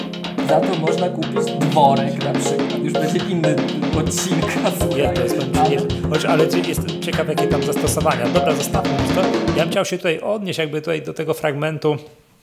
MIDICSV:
0, 0, Header, 1, 5, 480
1, 0, Start_track
1, 0, Tempo, 491803
1, 1677, Time_signature, 4, 2, 24, 8
1, 9519, End_track
2, 0, Start_track
2, 0, Title_t, "Synth stab"
2, 0, Program_c, 0, 62
2, 476, Note_on_c, 0, 68, 69
2, 477, Note_on_c, 0, 70, 65
2, 477, Note_on_c, 0, 73, 69
2, 477, Note_on_c, 0, 77, 81
2, 627, Note_off_c, 0, 68, 0
2, 628, Note_off_c, 0, 70, 0
2, 628, Note_off_c, 0, 73, 0
2, 628, Note_off_c, 0, 77, 0
2, 850, Note_on_c, 0, 73, 75
2, 851, Note_on_c, 0, 70, 76
2, 851, Note_on_c, 0, 77, 94
2, 852, Note_on_c, 0, 68, 79
2, 1070, Note_off_c, 0, 70, 0
2, 1070, Note_off_c, 0, 73, 0
2, 1070, Note_off_c, 0, 77, 0
2, 1071, Note_off_c, 0, 68, 0
2, 1329, Note_on_c, 0, 70, 74
2, 1330, Note_on_c, 0, 68, 79
2, 1330, Note_on_c, 0, 73, 71
2, 1330, Note_on_c, 0, 77, 85
2, 1549, Note_off_c, 0, 70, 0
2, 1549, Note_off_c, 0, 77, 0
2, 1550, Note_off_c, 0, 68, 0
2, 1550, Note_off_c, 0, 73, 0
2, 2395, Note_on_c, 0, 73, 72
2, 2396, Note_on_c, 0, 70, 70
2, 2396, Note_on_c, 0, 77, 81
2, 2397, Note_on_c, 0, 68, 74
2, 2547, Note_off_c, 0, 70, 0
2, 2547, Note_off_c, 0, 73, 0
2, 2547, Note_off_c, 0, 77, 0
2, 2548, Note_off_c, 0, 68, 0
2, 2876, Note_on_c, 0, 70, 82
2, 2876, Note_on_c, 0, 73, 78
2, 2877, Note_on_c, 0, 68, 89
2, 2877, Note_on_c, 0, 77, 100
2, 3027, Note_off_c, 0, 70, 0
2, 3027, Note_off_c, 0, 73, 0
2, 3028, Note_off_c, 0, 68, 0
2, 3028, Note_off_c, 0, 77, 0
2, 3353, Note_on_c, 0, 72, 109
2, 3354, Note_on_c, 0, 63, 99
2, 3354, Note_on_c, 0, 68, 91
2, 3355, Note_on_c, 0, 65, 91
2, 4290, Note_off_c, 0, 63, 0
2, 4290, Note_off_c, 0, 65, 0
2, 4290, Note_off_c, 0, 68, 0
2, 4290, Note_off_c, 0, 72, 0
2, 4317, Note_on_c, 0, 65, 70
2, 4318, Note_on_c, 0, 63, 75
2, 4318, Note_on_c, 0, 68, 64
2, 4319, Note_on_c, 0, 72, 83
2, 4468, Note_off_c, 0, 65, 0
2, 4469, Note_off_c, 0, 63, 0
2, 4469, Note_off_c, 0, 68, 0
2, 4469, Note_off_c, 0, 72, 0
2, 4692, Note_on_c, 0, 68, 76
2, 4693, Note_on_c, 0, 63, 86
2, 4693, Note_on_c, 0, 65, 77
2, 4693, Note_on_c, 0, 72, 92
2, 4911, Note_off_c, 0, 63, 0
2, 4911, Note_off_c, 0, 65, 0
2, 4911, Note_off_c, 0, 68, 0
2, 4911, Note_off_c, 0, 72, 0
2, 5174, Note_on_c, 0, 68, 72
2, 5175, Note_on_c, 0, 63, 77
2, 5175, Note_on_c, 0, 65, 72
2, 5175, Note_on_c, 0, 72, 88
2, 5392, Note_off_c, 0, 63, 0
2, 5392, Note_off_c, 0, 65, 0
2, 5392, Note_off_c, 0, 68, 0
2, 5392, Note_off_c, 0, 72, 0
2, 6239, Note_on_c, 0, 63, 76
2, 6239, Note_on_c, 0, 65, 68
2, 6239, Note_on_c, 0, 68, 71
2, 6239, Note_on_c, 0, 72, 89
2, 6389, Note_off_c, 0, 63, 0
2, 6389, Note_off_c, 0, 65, 0
2, 6389, Note_off_c, 0, 68, 0
2, 6389, Note_off_c, 0, 72, 0
2, 7197, Note_on_c, 0, 63, 86
2, 7198, Note_on_c, 0, 72, 95
2, 7199, Note_on_c, 0, 65, 80
2, 7199, Note_on_c, 0, 68, 80
2, 7420, Note_off_c, 0, 63, 0
2, 7421, Note_off_c, 0, 65, 0
2, 7421, Note_off_c, 0, 68, 0
2, 7421, Note_off_c, 0, 72, 0
2, 8158, Note_on_c, 0, 73, 65
2, 8158, Note_on_c, 0, 77, 84
2, 8159, Note_on_c, 0, 68, 73
2, 8159, Note_on_c, 0, 70, 70
2, 8308, Note_off_c, 0, 73, 0
2, 8308, Note_off_c, 0, 77, 0
2, 8309, Note_off_c, 0, 68, 0
2, 8309, Note_off_c, 0, 70, 0
2, 8534, Note_on_c, 0, 68, 81
2, 8535, Note_on_c, 0, 70, 79
2, 8535, Note_on_c, 0, 73, 78
2, 8535, Note_on_c, 0, 77, 95
2, 8752, Note_off_c, 0, 68, 0
2, 8752, Note_off_c, 0, 70, 0
2, 8752, Note_off_c, 0, 73, 0
2, 8752, Note_off_c, 0, 77, 0
2, 9013, Note_on_c, 0, 68, 77
2, 9013, Note_on_c, 0, 70, 73
2, 9013, Note_on_c, 0, 73, 71
2, 9014, Note_on_c, 0, 77, 87
2, 9231, Note_off_c, 0, 68, 0
2, 9231, Note_off_c, 0, 70, 0
2, 9231, Note_off_c, 0, 73, 0
2, 9231, Note_off_c, 0, 77, 0
2, 9519, End_track
3, 0, Start_track
3, 0, Title_t, "Vibraphone"
3, 0, Program_c, 1, 11
3, 4929, Note_on_c, 1, 72, 80
3, 4997, Note_off_c, 1, 72, 0
3, 5036, Note_on_c, 1, 72, 66
3, 5123, Note_off_c, 1, 72, 0
3, 5413, Note_on_c, 1, 68, 84
3, 5479, Note_off_c, 1, 68, 0
3, 5515, Note_on_c, 1, 68, 68
3, 5603, Note_off_c, 1, 68, 0
3, 5998, Note_on_c, 1, 65, 85
3, 6084, Note_off_c, 1, 65, 0
3, 6132, Note_on_c, 1, 65, 67
3, 6199, Note_off_c, 1, 65, 0
3, 7198, Note_on_c, 1, 68, 86
3, 7491, Note_off_c, 1, 68, 0
3, 9519, End_track
4, 0, Start_track
4, 0, Title_t, "Ambient pad"
4, 0, Program_c, 2, 92
4, 0, Note_on_c, 2, 49, 75
4, 0, Note_on_c, 2, 53, 70
4, 0, Note_on_c, 2, 56, 68
4, 0, Note_on_c, 2, 58, 67
4, 0, Note_on_c, 2, 65, 83
4, 3559, Note_off_c, 2, 49, 0
4, 3559, Note_off_c, 2, 58, 0
4, 3597, Note_on_c, 2, 60, 73
4, 3598, Note_on_c, 2, 51, 78
4, 7398, Note_off_c, 2, 56, 0
4, 7398, Note_off_c, 2, 60, 0
4, 7398, Note_off_c, 2, 65, 0
4, 7399, Note_off_c, 2, 51, 0
4, 7440, Note_on_c, 2, 58, 70
4, 7440, Note_on_c, 2, 65, 86
4, 7442, Note_on_c, 2, 49, 78
4, 7442, Note_on_c, 2, 56, 73
4, 9519, Note_off_c, 2, 49, 0
4, 9519, Note_off_c, 2, 53, 0
4, 9519, Note_off_c, 2, 56, 0
4, 9519, Note_off_c, 2, 58, 0
4, 9519, Note_off_c, 2, 65, 0
4, 9519, End_track
5, 0, Start_track
5, 0, Title_t, "Drums"
5, 0, Note_on_c, 9, 42, 56
5, 93, Note_off_c, 9, 42, 0
5, 131, Note_on_c, 9, 42, 39
5, 228, Note_off_c, 9, 42, 0
5, 235, Note_on_c, 9, 39, 95
5, 236, Note_on_c, 9, 42, 84
5, 333, Note_off_c, 9, 39, 0
5, 334, Note_off_c, 9, 42, 0
5, 372, Note_on_c, 9, 38, 35
5, 469, Note_off_c, 9, 38, 0
5, 476, Note_on_c, 9, 42, 64
5, 574, Note_off_c, 9, 42, 0
5, 610, Note_on_c, 9, 38, 35
5, 708, Note_off_c, 9, 38, 0
5, 714, Note_on_c, 9, 42, 82
5, 812, Note_off_c, 9, 42, 0
5, 849, Note_on_c, 9, 42, 39
5, 947, Note_off_c, 9, 42, 0
5, 955, Note_on_c, 9, 42, 64
5, 1052, Note_off_c, 9, 42, 0
5, 1195, Note_on_c, 9, 39, 103
5, 1196, Note_on_c, 9, 42, 78
5, 1292, Note_off_c, 9, 39, 0
5, 1294, Note_off_c, 9, 42, 0
5, 1436, Note_on_c, 9, 42, 66
5, 1533, Note_off_c, 9, 42, 0
5, 1571, Note_on_c, 9, 38, 40
5, 1669, Note_off_c, 9, 38, 0
5, 1676, Note_on_c, 9, 42, 83
5, 1774, Note_off_c, 9, 42, 0
5, 1918, Note_on_c, 9, 42, 63
5, 2015, Note_off_c, 9, 42, 0
5, 2155, Note_on_c, 9, 39, 99
5, 2155, Note_on_c, 9, 42, 82
5, 2252, Note_off_c, 9, 39, 0
5, 2253, Note_off_c, 9, 42, 0
5, 2290, Note_on_c, 9, 38, 42
5, 2387, Note_off_c, 9, 38, 0
5, 2395, Note_on_c, 9, 42, 63
5, 2492, Note_off_c, 9, 42, 0
5, 2530, Note_on_c, 9, 38, 47
5, 2628, Note_off_c, 9, 38, 0
5, 2635, Note_on_c, 9, 42, 84
5, 2733, Note_off_c, 9, 42, 0
5, 2874, Note_on_c, 9, 42, 61
5, 2972, Note_off_c, 9, 42, 0
5, 3009, Note_on_c, 9, 42, 40
5, 3107, Note_off_c, 9, 42, 0
5, 3115, Note_on_c, 9, 42, 76
5, 3117, Note_on_c, 9, 39, 98
5, 3212, Note_off_c, 9, 42, 0
5, 3214, Note_off_c, 9, 39, 0
5, 3355, Note_on_c, 9, 42, 65
5, 3452, Note_off_c, 9, 42, 0
5, 3491, Note_on_c, 9, 38, 49
5, 3588, Note_off_c, 9, 38, 0
5, 3595, Note_on_c, 9, 42, 81
5, 3693, Note_off_c, 9, 42, 0
5, 3731, Note_on_c, 9, 38, 35
5, 3829, Note_off_c, 9, 38, 0
5, 3836, Note_on_c, 9, 42, 57
5, 3836, Note_on_c, 9, 64, 70
5, 3934, Note_off_c, 9, 42, 0
5, 3934, Note_off_c, 9, 64, 0
5, 3965, Note_on_c, 9, 63, 77
5, 3971, Note_on_c, 9, 42, 39
5, 4062, Note_off_c, 9, 63, 0
5, 4069, Note_off_c, 9, 42, 0
5, 4075, Note_on_c, 9, 42, 80
5, 4077, Note_on_c, 9, 39, 98
5, 4173, Note_off_c, 9, 42, 0
5, 4175, Note_off_c, 9, 39, 0
5, 4211, Note_on_c, 9, 38, 34
5, 4308, Note_off_c, 9, 38, 0
5, 4315, Note_on_c, 9, 42, 67
5, 4317, Note_on_c, 9, 63, 65
5, 4413, Note_off_c, 9, 42, 0
5, 4415, Note_off_c, 9, 63, 0
5, 4450, Note_on_c, 9, 38, 35
5, 4548, Note_off_c, 9, 38, 0
5, 4554, Note_on_c, 9, 42, 78
5, 4652, Note_off_c, 9, 42, 0
5, 4689, Note_on_c, 9, 42, 39
5, 4691, Note_on_c, 9, 63, 87
5, 4692, Note_on_c, 9, 64, 74
5, 4695, Note_on_c, 9, 60, 58
5, 4786, Note_off_c, 9, 42, 0
5, 4789, Note_off_c, 9, 63, 0
5, 4790, Note_off_c, 9, 64, 0
5, 4793, Note_off_c, 9, 60, 0
5, 4794, Note_on_c, 9, 42, 66
5, 4892, Note_off_c, 9, 42, 0
5, 4925, Note_on_c, 9, 64, 73
5, 5023, Note_off_c, 9, 64, 0
5, 5033, Note_on_c, 9, 42, 80
5, 5034, Note_on_c, 9, 63, 65
5, 5036, Note_on_c, 9, 39, 100
5, 5130, Note_off_c, 9, 42, 0
5, 5132, Note_off_c, 9, 63, 0
5, 5134, Note_off_c, 9, 39, 0
5, 5275, Note_on_c, 9, 42, 64
5, 5373, Note_off_c, 9, 42, 0
5, 5410, Note_on_c, 9, 38, 39
5, 5412, Note_on_c, 9, 63, 83
5, 5508, Note_off_c, 9, 38, 0
5, 5509, Note_off_c, 9, 63, 0
5, 5516, Note_on_c, 9, 42, 86
5, 5614, Note_off_c, 9, 42, 0
5, 5649, Note_on_c, 9, 60, 54
5, 5747, Note_off_c, 9, 60, 0
5, 5753, Note_on_c, 9, 64, 67
5, 5757, Note_on_c, 9, 42, 61
5, 5850, Note_off_c, 9, 64, 0
5, 5854, Note_off_c, 9, 42, 0
5, 5892, Note_on_c, 9, 63, 87
5, 5990, Note_off_c, 9, 63, 0
5, 5997, Note_on_c, 9, 42, 82
5, 5998, Note_on_c, 9, 39, 92
5, 6094, Note_off_c, 9, 42, 0
5, 6095, Note_off_c, 9, 39, 0
5, 6133, Note_on_c, 9, 38, 42
5, 6230, Note_off_c, 9, 38, 0
5, 6236, Note_on_c, 9, 60, 33
5, 6239, Note_on_c, 9, 42, 64
5, 6334, Note_off_c, 9, 60, 0
5, 6336, Note_off_c, 9, 42, 0
5, 6373, Note_on_c, 9, 38, 44
5, 6471, Note_off_c, 9, 38, 0
5, 6478, Note_on_c, 9, 42, 84
5, 6576, Note_off_c, 9, 42, 0
5, 6611, Note_on_c, 9, 63, 81
5, 6708, Note_off_c, 9, 63, 0
5, 6711, Note_on_c, 9, 60, 44
5, 6719, Note_on_c, 9, 42, 62
5, 6809, Note_off_c, 9, 60, 0
5, 6817, Note_off_c, 9, 42, 0
5, 6854, Note_on_c, 9, 42, 42
5, 6952, Note_off_c, 9, 42, 0
5, 6958, Note_on_c, 9, 39, 92
5, 6958, Note_on_c, 9, 42, 83
5, 6962, Note_on_c, 9, 63, 57
5, 7056, Note_off_c, 9, 39, 0
5, 7056, Note_off_c, 9, 42, 0
5, 7060, Note_off_c, 9, 63, 0
5, 7198, Note_on_c, 9, 42, 69
5, 7296, Note_off_c, 9, 42, 0
5, 7330, Note_on_c, 9, 63, 87
5, 7334, Note_on_c, 9, 38, 49
5, 7427, Note_off_c, 9, 63, 0
5, 7432, Note_off_c, 9, 38, 0
5, 7439, Note_on_c, 9, 42, 87
5, 7536, Note_off_c, 9, 42, 0
5, 7574, Note_on_c, 9, 38, 35
5, 7672, Note_off_c, 9, 38, 0
5, 7676, Note_on_c, 9, 64, 81
5, 7678, Note_on_c, 9, 42, 61
5, 7774, Note_off_c, 9, 64, 0
5, 7775, Note_off_c, 9, 42, 0
5, 7813, Note_on_c, 9, 42, 42
5, 7814, Note_on_c, 9, 63, 71
5, 7911, Note_off_c, 9, 42, 0
5, 7911, Note_off_c, 9, 63, 0
5, 7917, Note_on_c, 9, 39, 94
5, 7917, Note_on_c, 9, 42, 82
5, 8014, Note_off_c, 9, 39, 0
5, 8014, Note_off_c, 9, 42, 0
5, 8052, Note_on_c, 9, 38, 38
5, 8149, Note_off_c, 9, 38, 0
5, 8156, Note_on_c, 9, 42, 67
5, 8160, Note_on_c, 9, 63, 54
5, 8253, Note_off_c, 9, 42, 0
5, 8257, Note_off_c, 9, 63, 0
5, 8291, Note_on_c, 9, 38, 34
5, 8388, Note_off_c, 9, 38, 0
5, 8394, Note_on_c, 9, 42, 88
5, 8492, Note_off_c, 9, 42, 0
5, 8526, Note_on_c, 9, 63, 83
5, 8529, Note_on_c, 9, 64, 68
5, 8531, Note_on_c, 9, 42, 38
5, 8537, Note_on_c, 9, 60, 55
5, 8624, Note_off_c, 9, 63, 0
5, 8626, Note_off_c, 9, 64, 0
5, 8629, Note_off_c, 9, 42, 0
5, 8634, Note_off_c, 9, 60, 0
5, 8635, Note_on_c, 9, 38, 98
5, 8635, Note_on_c, 9, 42, 77
5, 8733, Note_off_c, 9, 38, 0
5, 8733, Note_off_c, 9, 42, 0
5, 8770, Note_on_c, 9, 38, 96
5, 8770, Note_on_c, 9, 42, 76
5, 8772, Note_on_c, 9, 64, 78
5, 8868, Note_off_c, 9, 38, 0
5, 8868, Note_off_c, 9, 42, 0
5, 8869, Note_off_c, 9, 64, 0
5, 8875, Note_on_c, 9, 39, 90
5, 8876, Note_on_c, 9, 38, 94
5, 8876, Note_on_c, 9, 42, 68
5, 8877, Note_on_c, 9, 63, 62
5, 8973, Note_off_c, 9, 39, 0
5, 8974, Note_off_c, 9, 38, 0
5, 8974, Note_off_c, 9, 42, 0
5, 8975, Note_off_c, 9, 63, 0
5, 9010, Note_on_c, 9, 38, 100
5, 9010, Note_on_c, 9, 42, 75
5, 9108, Note_off_c, 9, 38, 0
5, 9108, Note_off_c, 9, 42, 0
5, 9115, Note_on_c, 9, 38, 100
5, 9115, Note_on_c, 9, 42, 77
5, 9213, Note_off_c, 9, 38, 0
5, 9213, Note_off_c, 9, 42, 0
5, 9249, Note_on_c, 9, 38, 100
5, 9249, Note_on_c, 9, 42, 77
5, 9250, Note_on_c, 9, 63, 85
5, 9347, Note_off_c, 9, 38, 0
5, 9347, Note_off_c, 9, 42, 0
5, 9347, Note_off_c, 9, 63, 0
5, 9354, Note_on_c, 9, 42, 85
5, 9452, Note_off_c, 9, 42, 0
5, 9488, Note_on_c, 9, 60, 59
5, 9519, Note_off_c, 9, 60, 0
5, 9519, End_track
0, 0, End_of_file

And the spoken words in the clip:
za to można kupić dworek na przykład. Już będzie inny odcinka, słuchaj. Nie, to jest powiem ci ale- nie, ale jest ciekaw, jakie tam zastosowania. Ale dobra, zostawmy, wiesz to. Ja bym chciał się tutaj odnieść jakby tutaj do tego fragmentu